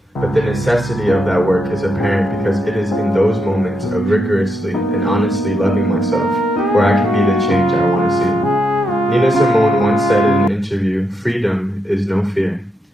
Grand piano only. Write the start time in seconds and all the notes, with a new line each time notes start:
0.15 C#2
1.07 G#3 C#4 F4
2.00 G#3 C#4 F4
2.91 G#3 C#4 F4
3.83 B2
4.74 A#3 B3 D#4
5.65 A#3 B3 D#4
6.56 A#3 B3 D#4 D#5
6.80 F5
7.49 C#3
7.96 G#3
8.43 C#3
8.88 G#3
9.34 C#3
9.80 G#3
10.27 C#3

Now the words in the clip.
but the necessity of that work is apparent because it is in those moments of rigorously and honestly loving myself where I can be the change I want to see. Nina Simone once said in an interview, freedom is no fear.